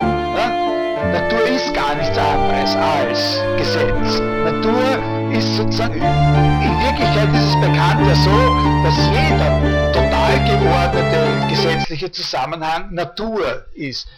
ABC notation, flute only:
X:1
M:6/8
L:1/16
Q:3/8=61
K:Dm
V:1 name="Flute"
f4 e2 d4 z2 | e f g f e2 d2 ^c2 =B2 | A6 z6 | f2 g2 a2 f2 g b a2 |
b2 c'2 b2 a g f e d2 | e2 f2 g2 e2 f a g2 |]